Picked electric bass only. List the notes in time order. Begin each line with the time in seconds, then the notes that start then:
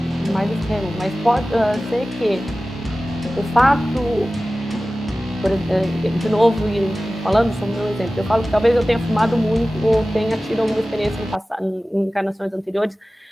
Already playing: E1
0.25 A1
0.62 G#1
1.37 B1
2.48 C#1
2.85 E1
3.60 D#1
3.96 G#1
4.34 C#1
5.08 B1
5.46 E1
6.21 A1
6.58 G#1
7.32 B1
8.44 C#1
8.81 E1
9.56 D#1
9.93 G#1
10.31 C#1
11.05 B1